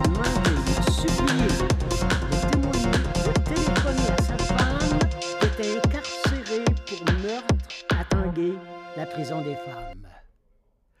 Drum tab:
HH |xxoxxooxxxoxxxox|xxoxxxoxxxoxxxox|xxoxxooxxxoxxxox|xxoxxxoxxxoxxxox|
CP |--x-x-------x---|----x-------x---|----x-------x---|----x-------x---|
BD |o---o---o-------|o---o---o---o---|o---o---o---o---|o---o---o---o---|

HH |xxoxxooxxxoxxx--|----------------|
CP |----x-------x---|----------------|
BD |o---o---o---o-o-|----------------|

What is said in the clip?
demandé, m'a supplié de témoigner, de téléphoner à sa femme qui était incarcérée pour meurtre à Tanguay, la prison des femmes.